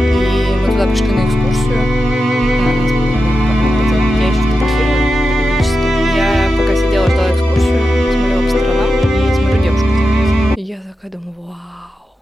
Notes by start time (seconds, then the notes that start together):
Already playing: D2 B3 E4 G4 B4 E5 B5 D6
0.19 G1
0.67 A3 B3 E4 A4
1.16 D1 A2 C3 D4 F#4 A4 F#5 C6
1.67 B3
2.40 D1
2.65 C3 D4 E4
3.14 A1 A3
3.63 C4 D4 F#4
4.13 A1
4.61 C4 D4 F#4
5.11 E1
5.59 D1 D3 B3 E4 G4 E5 B5, kick, floor tom
6.33 G1, floor tom
6.59 E4 G4 B4
7.06 D2 C4, kick, floor tom
7.56 B3 E4 G4, kick, floor tom
8.06 D1
8.54 C4 E4 G4 B4
9.03 C2 G2 C4 D4 G4 D5 C6, kick, floor tom
9.28 floor tom
9.52 C2 A3, floor tom
10.26 C2, floor tom
10.51 C4 D4 F#4